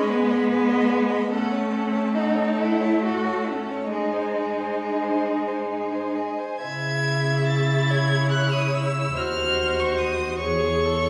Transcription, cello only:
0.00 0.12 C#4 medium
0.11 1.29 B3 medium
1.30 2.15 C#4 medium
2.14 2.59 D#4 medium
2.58 3.04 E4 medium
3.03 3.48 F#4 medium
3.47 3.90 C#4 medium
3.91 6.14 D#4 medium
6.63 9.12 C#3 medium
9.15 10.37 D#2 medium
10.40 11.10 E2 medium

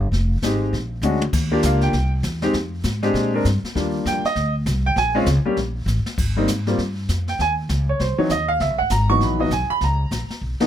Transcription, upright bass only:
0.00 0.11 G1 medium
0.12 0.41 F1 medium
0.42 0.71 G#1 medium
0.73 1.01 A#1 medium
1.02 1.31 D2 medium
1.33 1.62 D#2 medium
1.63 1.93 C#2 medium
1.93 2.23 C2 medium
2.23 2.53 E2 medium
2.53 2.83 F2 medium
2.84 3.13 G#2 medium
3.14 3.44 A#2 medium
3.45 3.62 G2 medium
3.63 muted upright bass stroke soft
3.75 4.05 D#2 medium
4.05 4.23 F2 medium
4.23 muted upright bass stroke soft
4.36 4.65 D2 medium
4.66 4.95 C2 loud
4.96 5.25 A#1 medium
5.26 5.44 C#2 loud
5.44 muted upright bass stroke soft
5.57 5.85 A#1 medium
5.86 6.04 A1 loud
6.04 muted upright bass stroke soft
6.17 6.47 G#1 medium
6.48 6.77 G#2 medium
6.78 7.08 G2 medium
7.09 7.38 F2 medium
7.39 7.68 D#2 medium
7.69 7.98 C#2 medium
7.99 8.17 C2 medium
8.18 muted upright bass stroke soft
8.30 8.59 D#2 medium
8.60 8.70 C#2 medium
8.70 8.79 B1 medium
8.80 8.89 G#1 medium
8.90 9.20 G#1 medium
9.20 9.50 A#1 medium
9.51 9.68 B1 loud
9.69 muted upright bass stroke soft
9.81 10.10 C#2 medium
10.11 10.29 A#1 medium
10.30 muted upright bass stroke soft
10.41 10.59 B1 medium
10.61 muted upright bass stroke soft

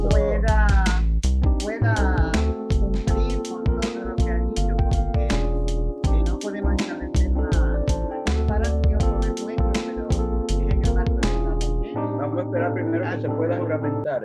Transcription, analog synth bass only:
0.00 0.13 E1 loud
0.12 1.18 A1 loud
1.24 1.53 C2 loud
1.81 1.94 A2 loud
1.98 2.14 C2 medium
2.19 2.31 A1 medium
2.35 2.51 D2 loud
2.71 3.00 F#1 medium
3.09 3.37 G1 medium
3.67 3.79 A#1 medium
4.04 4.10 A#1 soft
4.19 4.48 A#1 medium
4.57 4.86 G1 medium
4.93 5.09 G1 medium
5.32 5.89 E1 loud
6.05 6.34 A1 loud
6.64 6.76 C2 loud
7.01 7.07 C2 soft
7.15 7.44 C2 medium
7.53 7.82 A1 loud
7.89 8.05 A1 medium
8.27 9.02 D2 loud
9.01 9.30 G1 loud
9.59 9.71 A#1 medium
9.96 10.02 A#1 soft
10.11 10.41 A#1 medium
10.50 10.78 G1 medium
10.85 11.02 G1 medium
11.24 11.82 E1 loud

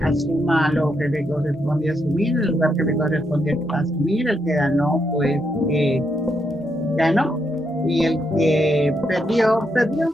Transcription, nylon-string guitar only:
0.02 2.77 F3 medium
0.02 2.78 D4 medium
0.08 2.78 E4 medium
0.08 2.81 C5 medium
2.79 5.54 D#4 medium
2.79 2.83 G4 medium
2.84 5.56 F4 medium
2.84 5.57 G#4 medium
5.55 8.29 A#3 medium
5.55 8.30 C4 medium
5.60 8.31 D#4 medium
5.60 8.33 C5 medium
8.31 10.07 G3 medium
8.31 10.07 E4 medium
8.36 10.07 F#4 medium
8.36 10.07 D5 medium

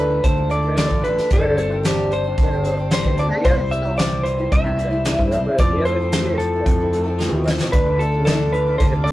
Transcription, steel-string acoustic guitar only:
0.08 0.37 D4 soft
0.08 0.36 F4 soft
0.08 0.34 A4 soft
0.35 0.49 D4 soft
0.35 0.50 F4 soft
0.35 0.49 A4 soft
0.49 0.63 A3 medium
0.49 0.64 D4 medium
0.49 0.63 F4 medium
0.49 0.61 A4 medium
0.63 0.77 D4 soft
0.63 0.77 F4 soft
0.63 0.77 A4 soft
0.77 0.90 D3 medium
0.77 0.91 A3 medium
0.77 0.91 D4 medium
0.77 0.91 F4 medium
0.77 0.90 A4 medium
0.91 1.05 D4 soft
0.91 1.05 F4 soft
0.91 1.04 A4 soft
1.04 1.31 A3 medium
1.04 1.31 D4 medium
1.04 1.32 F4 medium
1.04 1.33 A4 medium
1.31 1.56 G3 medium
1.31 1.57 D4 medium
1.31 1.58 G4 medium
1.31 1.59 C5 medium
1.57 1.70 G3 soft
1.57 1.71 D4 soft
1.57 1.71 G4 medium
1.57 1.69 C5 medium
1.70 1.83 D4 soft
1.70 1.84 G4 soft
1.70 1.84 C5 medium
1.83 2.24 G3 medium
1.83 2.24 D4 medium
1.83 2.25 G4 medium
1.83 2.23 C5 medium
2.24 2.53 D4 soft
2.24 2.52 G4 soft
2.24 2.50 C5 soft
2.51 2.64 D4 soft
2.51 2.65 G4 soft
2.51 2.64 C5 medium
2.64 2.78 G3 medium
2.64 2.78 D4 medium
2.64 2.78 G4 medium
2.64 2.76 C5 medium
2.77 2.91 D4 soft
2.77 2.90 G4 soft
2.77 2.91 C5 soft
2.91 3.04 G3 medium
2.91 3.05 D4 medium
2.91 3.05 G4 medium
2.91 3.03 C5 medium
3.04 3.18 D4 soft
3.04 3.19 G4 soft
3.04 3.18 C5 soft
3.19 3.44 G3 medium
3.19 3.45 D4 medium
3.19 3.46 G4 medium
3.19 3.46 C5 medium
3.44 3.58 C3 medium
3.44 3.58 E3 medium
3.44 3.58 G3 medium
3.44 3.58 C4 medium
3.44 3.56 E4 medium
3.44 3.55 C5 medium
3.57 3.68 G3 soft
3.57 3.70 C4 soft
3.57 3.71 E4 soft
3.57 3.71 C5 soft
3.70 3.84 G3 medium
3.70 3.84 C4 medium
3.70 3.84 E4 soft
3.70 3.82 C5 medium
3.84 3.97 G3 soft
3.84 3.97 C4 soft
3.84 3.98 E4 soft
3.84 3.98 C5 soft
3.97 4.38 C3 medium
3.97 4.38 E3 medium
3.97 4.38 G3 medium
3.97 4.39 C4 medium
3.97 4.38 E4 medium
3.97 4.36 C5 medium
4.37 4.66 G3 soft
4.37 4.66 C4 soft
4.37 4.65 E4 soft
4.37 4.63 C5 soft
4.64 4.77 G3 soft
4.64 4.78 C4 soft
4.64 4.79 E4 soft
4.64 4.78 C5 soft
4.78 4.92 G3 medium
4.78 4.91 C4 medium
4.78 4.90 E4 medium
4.78 4.89 C5 medium
4.90 5.05 G3 soft
4.90 5.05 C4 soft
4.90 5.05 E4 soft
4.90 5.05 C5 soft
5.05 5.19 C3 medium
5.05 5.19 E3 medium
5.05 5.19 G3 medium
5.05 5.19 C4 medium
5.05 5.19 E4 medium
5.05 5.18 C5 medium
5.19 5.30 G3 soft
5.19 5.32 C4 soft
5.19 5.33 E4 medium
5.19 5.32 C5 medium
5.31 5.58 G3 medium
5.31 5.59 C4 medium
5.31 5.59 E4 medium
5.31 5.60 C5 medium
5.59 5.86 F3 medium
5.59 5.85 A3 medium
5.59 5.86 C4 medium
5.59 5.86 E4 medium
5.59 5.87 A4 medium
5.86 5.99 A3 soft
5.86 6.00 C4 soft
5.86 6.00 E4 medium
5.86 5.99 A4 medium
6.00 6.12 C4 soft
6.00 6.13 E4 soft
6.00 6.13 A4 soft
6.13 6.53 F3 medium
6.13 6.53 A3 medium
6.13 6.53 C4 medium
6.13 6.53 E4 medium
6.13 6.52 A4 medium
6.53 6.81 C4 soft
6.53 6.81 E4 soft
6.53 6.79 A4 soft
6.80 6.93 C4 soft
6.80 6.94 E4 soft
6.80 6.93 A4 soft
6.93 7.06 A3 medium
6.93 7.07 C4 medium
6.93 7.04 E4 medium
6.93 7.02 A4 medium
7.04 7.19 E4 soft
7.04 7.18 A4 medium
7.08 7.19 C4 soft
7.19 7.32 F3 medium
7.19 7.32 A3 medium
7.19 7.33 C4 medium
7.19 7.32 E4 medium
7.19 7.30 A4 medium
7.31 7.46 E4 soft
7.31 7.45 A4 soft
7.35 7.44 C4 soft
7.44 7.71 A3 medium
7.44 7.73 C4 medium
7.44 7.73 E4 medium
7.44 7.73 A4 medium
7.72 7.86 D3 medium
7.72 7.86 A3 medium
7.72 7.86 D4 medium
7.72 7.86 F4 medium
7.72 7.84 A4 medium
7.85 7.99 D4 soft
7.85 8.00 F4 soft
7.85 7.99 A4 soft
7.99 8.13 A3 soft
7.99 8.13 D4 soft
7.99 8.13 F4 soft
7.99 8.11 A4 medium
8.12 8.25 D4 soft
8.12 8.26 F4 soft
8.12 8.26 A4 soft
8.25 8.66 D3 medium
8.25 8.66 A3 medium
8.25 8.66 D4 medium
8.25 8.67 F4 medium
8.25 8.66 A4 medium
8.67 8.95 D4 soft
8.67 8.93 F4 soft
8.67 8.92 A4 soft
8.93 9.07 D4 soft
8.93 9.07 F4 soft
8.93 9.07 A4 soft
9.06 9.11 A3 medium

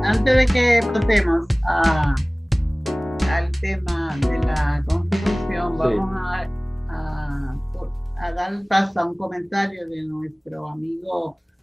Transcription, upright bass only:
0.00 0.44 G#1 loud
0.47 0.99 D#2 medium
1.02 muted upright bass stroke soft
1.16 1.80 B1 medium
1.84 2.16 C#2 medium
2.18 2.50 E2 medium
2.52 3.17 D#2 medium
3.20 3.85 C#2 medium
3.88 4.53 D2 medium
4.57 4.89 C2 medium
4.91 5.23 F2 medium
5.25 8.33 E1 medium

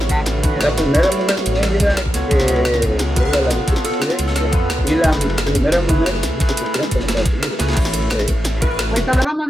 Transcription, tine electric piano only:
0.00 0.43 A3 medium
0.00 0.43 E4 medium
0.00 0.44 F#4 medium
0.00 0.45 B4 loud
0.00 0.96 C#5 medium
0.43 0.92 A3 medium
0.43 0.93 E4 medium
0.43 0.93 F#4 medium
0.43 0.93 B4 medium
0.94 1.78 A3 medium
0.94 1.78 E4 medium
0.94 1.78 F#4 medium
0.94 1.79 C#5 medium
2.13 2.29 B3 medium
2.13 2.29 F4 medium
2.13 2.29 A4 medium
2.13 2.29 C#5 medium
2.30 3.14 B3 medium
2.30 3.14 F4 medium
2.30 3.15 A4 medium
2.30 3.15 C#5 medium
3.16 3.65 B3 medium
3.16 3.65 F4 medium
3.16 3.66 A4 medium
3.16 3.66 B4 medium
3.67 4.50 B3 medium
3.67 4.51 F4 medium
3.67 4.51 A4 medium
3.67 4.51 C#5 medium
4.52 5.01 B3 medium
4.52 5.02 F4 medium
4.52 5.02 A4 medium
4.52 5.02 B4 loud
5.03 5.87 A3 medium
5.03 5.87 E4 medium
5.03 5.87 G#4 medium
5.03 5.88 B4 medium
5.88 6.38 A3 medium
5.88 6.38 E4 medium
5.88 6.38 G#4 medium
5.88 6.39 B4 medium
6.39 7.23 A3 medium
6.39 7.23 E4 medium
6.39 7.24 G#4 medium
6.39 7.24 B4 medium
7.59 7.74 A3 medium
7.59 7.75 E4 medium
7.59 7.75 G#4 medium
7.59 7.75 B4 medium
7.76 8.59 A3 medium
7.76 8.60 E4 medium
7.76 8.60 F#4 medium
7.76 8.60 C#5 medium
8.61 9.11 A3 medium
8.61 9.11 E4 medium
8.61 9.11 F#4 medium
8.61 9.12 B4 loud
9.12 9.25 A3 medium
9.12 9.25 E4 medium
9.12 9.25 F#4 medium
9.12 9.25 C#5 medium

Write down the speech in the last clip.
La primera. la primera mujer negra que llega a la vicepresidencia y la primera mujer vicepresidenta en Estados Unidos. Así es. Pues hablábamos